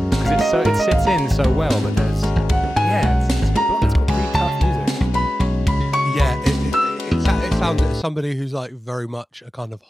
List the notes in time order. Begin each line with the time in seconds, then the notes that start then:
Already playing: C#4 F#4 A#4
0.11 G#1 G#3 C#4 F#4 A#4, snare, ride
0.26 G#1 F5, high conga, low conga
0.37 G#3 C#4 F#4 A#4, ride, muted conga
0.41 D#5
0.52 F#4, muted slap bass stroke
0.64 G#2 G#3 C#4 F#4 A#4, ride, high conga
0.78 D#5, muted slap bass stroke
0.91 G#1 F5, kick, ride, muted conga
1.05 A#5, high conga, low conga
1.16 G#3 C#4 F#4 C#5, muted slap bass stroke, ride
1.30 G#1, low conga
1.44 G#3 C#4 F#4 B4, kick, ride, muted conga, high conga
1.70 G#2, snare, ride
1.84 high conga, low conga
1.96 G#1 G#3 C#4 F#4 G#4, ride, muted conga
2.10 low conga
2.22 G#3 C#4 F#4 A#4, ride, high conga
2.36 G#1
2.49 F#5, kick, ride, muted conga, low conga
2.63 high conga, low conga
2.76 G#2 G#3 C#4 F#4 B4 G#5, ride
3.01 B1 G#3 C#4 F#4 A#4 F#5, kick, ride, muted conga, high conga
3.30 snare, ride, low conga
3.42 G#1, high conga, low conga
3.54 G#3 C#4 F#4 A#4 A#5, ride, muted conga, low conga
3.69 muted slap bass stroke
3.81 G#2 G#3 C#4 F#4 A#4, kick, high conga, low conga
3.95 muted slap bass stroke, kick, low conga
4.08 C#2 G#3 C#4 F#4 B4 G#5, kick, crash
4.33 C#2 G#3 C#4 F#4 C#5 A5, ride
4.48 C#3
4.60 G#3 C#4 F#4 B4 G#5, kick, ride
4.87 snare, ride
5.01 B1
5.13 G#3 C#4 F#4 B4 B5, ride
5.39 B1 G#3 C#4 F#4 C#5, ride
5.67 C#2 B5, kick, ride
5.80 C#3
5.92 G#3 C#4 F#4 C#5 C#6, ride
6.19 G#3 C#4 F#4 B4 B5, kick, ride
6.46 C#2, snare, ride
6.71 G#3 C#4 F#4 B4 E6, ride
6.98 G#3 C#4 F#4 B4, ride
7.11 E2
7.24 A1 A3 D4 G4 B4, kick, ride
7.51 A1 A3 D4 G4 C5, ride
7.65 A2
7.78 A3 D4 G4 B4, kick, ride